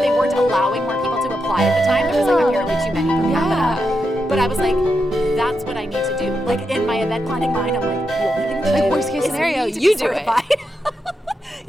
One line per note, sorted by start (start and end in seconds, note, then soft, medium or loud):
0.00 0.45 G2 medium
0.00 0.20 D4 medium
0.00 0.37 D5 loud
0.07 0.20 B4 soft
0.07 0.20 D5 soft
0.07 0.21 B5 medium
0.21 0.48 B3 medium
0.21 0.32 B4 medium
0.21 0.32 D5 medium
0.21 0.33 G5 medium
0.21 0.32 B5 medium
0.33 0.48 G4 medium
0.33 0.48 B4 medium
0.33 0.52 B4 medium
0.33 0.48 D5 medium
0.33 0.47 G5 medium
0.33 0.48 B5 medium
0.48 1.54 C3 medium
0.48 0.62 E4 medium
0.48 0.62 C5 medium
0.48 1.31 C5 medium
0.48 0.61 E5 medium
0.48 0.62 G5 medium
0.48 0.61 C6 medium
0.62 0.75 E4 soft
0.62 0.75 E5 soft
0.62 0.75 C6 soft
0.76 1.02 E4 medium
0.76 0.88 E4 medium
0.76 0.88 E5 medium
0.76 0.88 G5 medium
0.76 0.88 C6 medium
0.89 1.03 E4 medium
0.89 1.03 C5 medium
0.89 1.03 E5 medium
0.89 1.02 G5 medium
0.89 1.03 C6 medium
1.03 1.17 E4 medium
1.03 1.29 G4 medium
1.03 1.15 E5 medium
1.03 1.17 G5 medium
1.03 1.15 C6 medium
1.16 1.29 E4 medium
1.16 1.29 E5 medium
1.16 1.29 C6 medium
1.30 1.57 E4 medium
1.30 1.43 E4 medium
1.30 1.43 E5 medium
1.30 1.43 G5 medium
1.30 1.42 C6 medium
1.44 1.58 E4 medium
1.44 1.57 C5 medium
1.44 1.58 E5 medium
1.44 1.57 G5 medium
1.44 1.58 C6 medium
1.57 2.63 G2 medium
1.57 1.71 G4 medium
1.57 1.72 B4 medium
1.57 1.71 D5 medium
1.57 2.13 E5 loud
1.57 1.72 G5 medium
1.57 1.70 B5 medium
1.71 1.86 B4 soft
1.71 1.86 D5 soft
1.71 1.85 B5 medium
1.85 2.11 B3 medium
1.85 1.99 B4 medium
1.85 1.98 D5 medium
1.85 1.99 G5 medium
1.85 1.99 B5 medium
1.99 2.13 G4 medium
1.99 2.13 B4 medium
1.99 2.13 D5 medium
1.99 2.12 G5 medium
1.99 2.13 B5 medium
2.12 2.38 D4 soft
2.12 2.27 B4 medium
2.12 2.25 D5 loud
2.12 2.27 D5 medium
2.12 2.27 G5 medium
2.12 2.26 B5 medium
2.25 2.51 B4 medium
2.25 2.40 B4 soft
2.25 2.41 D5 medium
2.25 2.40 B5 soft
2.39 2.66 B3 medium
2.39 2.54 B4 medium
2.39 2.55 D5 medium
2.39 2.54 G5 medium
2.39 2.54 B5 medium
2.53 2.67 G4 medium
2.53 2.68 B4 medium
2.53 2.59 D5 medium
2.53 2.68 D5 medium
2.53 2.67 G5 medium
2.53 2.68 B5 medium
2.66 3.72 E2 medium
2.66 2.81 E4 medium
2.66 2.81 G4 medium
2.66 2.92 E5 loud
2.66 2.81 E5 medium
2.66 2.81 G5 medium
2.66 2.80 B5 medium
2.81 2.94 E4 soft
2.81 2.95 E5 soft
2.81 2.95 B5 medium
2.94 3.20 E3 medium
2.94 3.72 E4 medium
2.94 3.08 E4 medium
2.94 3.08 E5 medium
2.94 3.08 G5 medium
2.94 3.08 B5 medium
3.09 3.22 E4 medium
3.09 3.22 G4 medium
3.09 3.22 E5 medium
3.09 3.22 G5 medium
3.09 3.22 B5 medium
3.21 3.47 G3 medium
3.21 3.36 E4 medium
3.21 3.35 E5 medium
3.21 3.36 G5 medium
3.21 3.34 B5 medium
3.35 3.49 E4 medium
3.35 3.49 E5 medium
3.35 3.49 B5 medium
3.48 3.75 E3 medium
3.48 3.61 E4 medium
3.48 3.62 E5 medium
3.48 3.62 G5 medium
3.48 3.61 B5 medium
3.62 3.75 E4 medium
3.62 3.75 G4 medium
3.62 3.75 E5 medium
3.62 3.76 G5 medium
3.62 3.76 B5 medium
3.76 4.29 C3 medium
3.76 3.89 E4 medium
3.76 3.89 G4 medium
3.76 4.27 A4 medium
3.76 3.89 C5 medium
3.76 3.89 E5 medium
3.76 3.88 G5 medium
3.89 4.02 E4 soft
3.89 4.02 C5 soft
3.89 4.02 G5 soft
4.02 4.46 C4 soft
4.02 4.46 E4 soft
4.02 4.17 E4 soft
4.02 4.47 G4 soft
4.02 4.16 C5 medium
4.02 4.16 E5 soft
4.02 4.15 G5 medium
4.16 4.29 E4 soft
4.16 4.29 C5 soft
4.16 4.30 G5 soft
4.30 4.83 G2 medium
4.30 4.44 E4 medium
4.30 4.44 G4 medium
4.30 4.49 G4 medium
4.30 4.43 C5 medium
4.30 4.44 E5 medium
4.30 4.43 G5 medium
4.44 4.57 E4 soft
4.44 4.58 C5 soft
4.44 4.57 G5 soft
4.50 4.60 A4 medium
4.57 4.79 C4 soft
4.57 4.79 E4 soft
4.57 4.71 E4 medium
4.57 5.11 F#4 medium
4.57 4.79 G4 medium
4.57 4.71 G4 medium
4.57 4.71 C5 medium
4.57 4.71 E5 medium
4.57 4.70 G5 medium
4.71 4.85 E4 soft
4.71 4.85 C5 soft
4.71 4.85 G5 soft
4.84 5.37 D3 medium
4.84 4.98 A4 medium
4.84 4.99 D5 medium
4.84 4.97 F#5 medium
4.98 5.11 D5 soft
4.98 5.12 F#5 soft
5.11 5.54 A3 soft
5.11 5.54 D4 soft
5.11 5.55 F#4 medium
5.11 5.25 A4 medium
5.11 5.63 A4 medium
5.11 5.25 D5 medium
5.11 5.24 F#5 medium
5.25 5.38 D5 soft
5.25 5.38 F#5 soft
5.38 5.91 A2 medium
5.38 5.52 A4 medium
5.38 5.52 D5 medium
5.38 5.51 F#5 medium
5.52 5.65 D5 soft
5.52 5.66 F#5 soft
5.66 5.87 A3 soft
5.66 5.88 D4 soft
5.66 5.88 F#4 medium
5.66 5.80 A4 medium
5.66 5.80 D5 medium
5.66 5.79 F#5 medium
5.80 5.93 D5 soft
5.80 5.93 F#5 soft
5.92 6.46 C3 medium
5.92 6.07 E4 medium
5.92 6.07 G4 medium
5.92 6.47 C5 loud
5.92 6.06 C5 medium
5.92 6.07 E5 medium
5.92 6.05 G5 medium
6.07 6.19 E4 soft
6.07 6.20 C5 soft
6.07 6.20 G5 soft
6.20 6.63 G3 soft
6.20 6.63 C4 soft
6.20 6.34 E4 soft
6.20 6.64 E4 soft
6.20 6.34 C5 soft
6.20 6.34 E5 medium
6.20 6.33 G5 medium
6.34 6.47 E4 soft
6.34 6.48 C5 soft
6.34 6.48 G5 soft
6.46 6.99 G2 medium
6.46 6.61 E4 medium
6.46 6.61 G4 medium
6.46 6.53 B4 loud
6.46 6.60 C5 medium
6.46 6.61 E5 medium
6.46 6.59 G5 medium
6.60 6.73 E4 soft
6.60 6.74 C5 soft
6.60 6.74 G5 soft
6.74 6.96 G3 soft
6.74 6.96 C4 soft
6.74 6.88 E4 medium
6.74 6.96 E4 soft
6.74 6.88 G4 medium
6.74 7.25 A4 medium
6.74 6.87 C5 medium
6.74 6.88 E5 medium
6.74 6.86 G5 medium
6.87 7.00 E4 soft
6.87 7.01 C5 soft
6.87 7.00 G5 soft
7.01 7.54 E3 medium
7.01 7.14 E4 medium
7.01 7.15 G4 medium
7.01 7.13 B4 medium
7.01 7.13 E5 medium
7.01 7.12 G5 medium
7.14 7.27 E4 soft
7.14 7.27 B4 soft
7.14 7.28 G5 soft
7.27 7.72 B3 soft
7.27 7.41 E4 soft
7.27 7.72 E4 soft
7.27 7.55 G4 soft
7.27 7.40 B4 medium
7.27 7.42 E5 medium
7.27 7.40 G5 medium
7.41 7.53 E4 soft
7.41 7.53 B4 soft
7.41 7.54 G5 medium
7.54 8.08 B2 medium
7.54 7.68 E4 medium
7.54 7.68 G4 medium
7.54 7.67 B4 medium
7.54 7.81 B4 medium
7.54 7.68 E5 medium
7.54 7.66 G5 medium
7.68 7.81 E4 soft
7.68 7.81 B4 medium
7.68 7.81 G5 medium
7.81 8.04 B3 soft
7.81 7.94 E4 medium
7.81 8.04 E4 soft
7.81 7.95 G4 medium
7.81 8.05 G4 soft
7.81 7.94 B4 medium
7.81 7.95 E5 medium
7.81 8.08 E5 medium
7.81 7.93 G5 medium
7.94 8.07 E4 soft
7.94 8.08 B4 soft
7.94 8.07 G5 soft
8.07 8.62 C3 medium
8.07 8.21 E4 medium
8.07 8.22 G4 medium
8.07 8.20 C5 medium
8.07 8.22 E5 medium
8.07 8.59 E5 loud
8.07 8.19 G5 medium
8.21 8.34 E4 soft
8.21 8.35 C5 soft
8.21 8.35 G5 soft
8.35 8.79 C4 soft
8.35 8.48 E4 soft
8.35 8.80 E4 soft
8.35 8.80 G4 soft
8.35 8.48 C5 soft
8.35 8.49 E5 medium
8.35 8.47 G5 medium
8.48 8.61 E4 soft
8.48 8.61 C5 soft
8.48 8.61 G5 soft
8.62 9.16 G2 medium
8.62 8.76 E4 medium
8.62 8.76 G4 medium
8.62 8.75 C5 medium
8.62 8.92 D5 medium
8.62 8.76 E5 medium
8.62 8.74 G5 medium
8.75 8.89 E4 soft
8.75 8.90 C5 soft
8.75 8.90 G5 medium
8.90 9.12 C4 medium
8.90 9.03 E4 medium
8.90 9.12 E4 soft
8.90 9.04 G4 medium
8.90 9.12 G4 medium
8.90 9.02 C5 medium
8.90 9.18 C5 medium
8.90 9.04 E5 medium
8.90 9.02 G5 medium
9.03 9.18 E4 soft
9.03 9.17 C5 soft
9.03 9.17 G5 medium
9.17 9.44 D3 medium
9.17 9.31 A4 medium
9.17 9.25 B4 medium
9.17 9.31 D5 medium
9.17 9.29 F#5 medium
9.30 9.43 D5 soft
9.30 9.44 F#5 soft
9.38 9.44 A4 medium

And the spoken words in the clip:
They weren't allowing more people to apply at the time. There was like Ah. apparently too many per Yeah. capita. But I was like, that's what I need to do. Like in my event planning mind, I'm like, the only thing to Like, do. worst case is scenario, you do it.